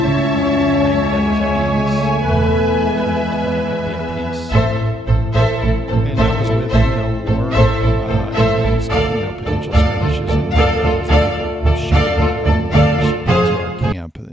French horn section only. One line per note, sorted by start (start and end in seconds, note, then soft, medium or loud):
0.03 1.12 C#4 medium
1.14 1.96 G#3 medium
1.97 2.24 A3 soft
2.25 2.82 A3 medium
2.83 3.96 G#3 soft
4.52 8.87 C4 soft
4.52 8.87 E4 soft
8.89 13.10 A3 medium
8.89 13.10 F4 medium
13.27 13.92 G#3 medium
13.27 13.92 F4 medium